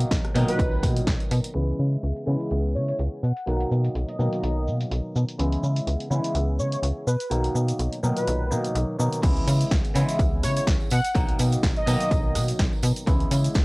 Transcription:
Already playing: clav B2 D#3 F#3 A#3 D#4
0.00 closed hi-hat
0.11 fm bass B1, kick, snare, closed hi-hat
0.25 cross-stick, closed hi-hat
0.34 clav A#2 B2 D#3 F#3 D#4, fm bass B2, open hi-hat, tambourine
0.48 analog polysynth B4, closed hi-hat, tambourine
0.59 fm bass B1, kick, closed hi-hat, tambourine
0.71 tambourine
0.83 fm bass B2, kick, cross-stick, open hi-hat, tambourine
0.96 closed hi-hat, tambourine
1.07 fm bass B1, kick, snare, closed hi-hat
1.20 closed hi-hat, tambourine
1.31 fm bass B2, open hi-hat, tambourine
1.44 closed hi-hat, tambourine
1.54 fm bass C#2, clav C#3 E3 G#3 B3 E4
1.68 closed hi-hat
1.79 fm bass C#3, cabasa
1.92 closed hi-hat, cabasa
2.03 fm bass C#2, closed hi-hat, cabasa
2.16 closed hi-hat
2.26 clav C#3 E3 G#3 B3 E4, fm bass C#3, cabasa
2.40 closed hi-hat, cabasa
2.51 fm bass C#2, closed hi-hat, cabasa
2.75 fm bass C#3, analog polysynth C#5, cabasa
2.88 analog polysynth C#5, closed hi-hat, cabasa
2.99 fm bass C#2, closed hi-hat, cabasa
3.23 fm bass B2, analog polysynth F#5, cabasa
3.37 closed hi-hat, cabasa
3.46 fm bass B1, clav B2 D#3 F#3 A#3 D#4, closed hi-hat, cabasa
3.61 closed hi-hat
3.71 fm bass B2, cabasa
3.85 closed hi-hat, cabasa
3.95 fm bass B1, closed hi-hat, cabasa
4.08 analog polysynth D#5, closed hi-hat
4.19 clav B2 D#3 F#3 A#3 D#4, fm bass B2, cabasa
4.33 closed hi-hat, cabasa
4.43 fm bass B1, closed hi-hat, cabasa
4.67 fm bass B2, cabasa
4.81 closed hi-hat, cabasa
4.91 fm bass B1, closed hi-hat, cabasa
5.16 fm bass B2, cabasa
5.28 closed hi-hat, cabasa
5.38 fm bass C#2, clav C#3 E3 G#3 B3 E4, closed hi-hat, cabasa
5.52 closed hi-hat
5.63 fm bass C#3, tambourine, cabasa
5.76 closed hi-hat, cabasa
5.87 fm bass C#2, closed hi-hat, cabasa
6.00 closed hi-hat
6.10 clav C#3 E3 G#3 B3 E4, fm bass C#3, cabasa
6.24 closed hi-hat, cabasa
6.35 fm bass C#2, closed hi-hat, cabasa
6.59 fm bass C#3, analog polysynth C#5, tambourine, cabasa
6.72 analog polysynth C#5, closed hi-hat, cabasa
6.83 fm bass C#2, closed hi-hat, cabasa
6.97 tambourine
7.07 fm bass B2, analog polysynth B4, tambourine, cabasa
7.20 closed hi-hat, cabasa
7.30 fm bass B1, clav B2 D#3 F#3 A#3 D#4, closed hi-hat, tambourine, cabasa
7.44 closed hi-hat
7.55 fm bass B2, tambourine, cabasa
7.68 closed hi-hat, cabasa
7.79 fm bass B1, closed hi-hat, tambourine, cabasa
7.92 closed hi-hat
8.03 clav A#2 B2 D#3 F#3 D#4, fm bass B2, tambourine, cabasa
8.16 analog polysynth B4, closed hi-hat, cabasa
8.27 fm bass B1, closed hi-hat, cabasa
8.51 clav B2 D#3 F#3 A#3 D#4, fm bass B2, tambourine, cabasa
8.64 closed hi-hat, tambourine, cabasa
8.75 fm bass B1, closed hi-hat, cabasa
8.89 tambourine
8.99 clav B2 D#3 F#3 A#3 D#4, fm bass B2, tambourine, cabasa
9.12 closed hi-hat, cabasa
9.22 fm bass C#2, clav C#3 E3 G#3 B3 E4, kick, closed hi-hat, crash, tambourine, cabasa
9.37 closed hi-hat
9.47 fm bass C#3, open hi-hat, tambourine, cabasa
9.61 closed hi-hat, cabasa
9.71 fm bass C#2, kick, snare, closed hi-hat, tambourine, cabasa
9.85 closed hi-hat
9.94 clav C#3 E3 G#3 B3 E4, fm bass C#3, open hi-hat, tambourine, cabasa
10.08 closed hi-hat, tambourine, cabasa
10.19 fm bass C#2, kick, closed hi-hat, tambourine, cabasa
10.43 fm bass C#3, analog polysynth C#5, cross-stick, open hi-hat, tambourine, cabasa
10.56 analog polysynth C#5, closed hi-hat, tambourine, cabasa
10.67 fm bass C#2, kick, snare, closed hi-hat, tambourine, cabasa
10.80 tambourine
10.90 fm bass B2, analog polysynth F#5, open hi-hat, tambourine, cabasa
11.04 closed hi-hat, tambourine, cabasa
11.15 fm bass B1, clav B2 D#3 F#3 A#3 D#4, kick, closed hi-hat, tambourine, cabasa
11.29 closed hi-hat
11.39 fm bass B2, open hi-hat, tambourine, cabasa
11.52 closed hi-hat, tambourine, cabasa
11.63 fm bass B1, kick, snare, closed hi-hat, tambourine, cabasa
11.77 analog polysynth D#5, closed hi-hat
11.86 clav B2 D#3 F#3 A#3 D#4, fm bass B2, open hi-hat, tambourine, cabasa
12.00 closed hi-hat, tambourine, cabasa
12.11 fm bass B1, kick, closed hi-hat, tambourine, cabasa
12.35 fm bass B2, cross-stick, open hi-hat, tambourine, cabasa
12.48 closed hi-hat, tambourine, cabasa
12.59 fm bass B1, kick, snare, closed hi-hat, tambourine, cabasa
12.73 tambourine
12.82 fm bass B2, open hi-hat, tambourine, cabasa
12.96 closed hi-hat, tambourine, cabasa
13.06 fm bass C#2, clav C#3 E3 G#3 B3 E4, kick, closed hi-hat, tambourine, cabasa
13.20 closed hi-hat
13.31 fm bass C#3, open hi-hat, tambourine, cabasa
13.44 closed hi-hat, tambourine, cabasa
13.54 fm bass C#2, kick, snare, closed hi-hat, tambourine, cabasa

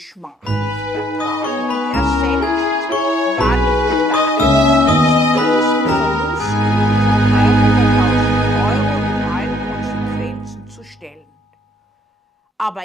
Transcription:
0.45 double bass section G#1, cello section G#2, clarinet D#4, oboe B4, violin section B4, flute G#5, glockenspiel B5
0.95 french horn section D#4, viola section D#4 G#4
1.20 violin section D#5, oboe D#5, glockenspiel D#6
1.44 french horn section B3, viola section D#4 G#4, violin section C#5, oboe C#5, glockenspiel C#6
1.68 violin section B4, oboe B4, glockenspiel B5
1.94 double bass section C#2, cello section C#3, french horn section C#4, clarinet E4, violin section A#4, oboe A#4, glockenspiel A#5
2.42 viola section E4 G#4, french horn section E4, violin section G#4, oboe G#4, glockenspiel G#5
2.91 viola section E4 G#4, french horn section E4, oboe C#5, violin section C#5, glockenspiel C#6
3.40 double bass section B1, cello section B2, clarinet D#4, french horn section G#4, violin section B4, oboe B4, flute G#5, glockenspiel B5
3.90 viola section D#4 G#4, french horn section D#4
4.14 violin section D#5, oboe D#5, glockenspiel D#6
4.39 double bass section C#2, cello section C#3, clarinet A#3, viola section A#3 G#4, french horn section C#4, violin section E5, oboe E5, glockenspiel E6
4.87 double bass section D#2, cello section D#3, clarinet B3, french horn section B3, violin section D#5, oboe D#5, glockenspiel D#6
5.38 viola section B3 G#4, violin section B4, oboe B4, glockenspiel B5
5.88 double bass section D#2, cello section D#3, viola section C#4 G4, clarinet C#4, french horn section G4, oboe A#4, violin section A#4, flute G5, glockenspiel A#5
6.40 double bass section G#1, cello section G#2, viola section B3 D#4, oboe B3, clarinet B3, french horn section B3 D#4, violin section G#4 G#5, flute G#5, glockenspiel G#5

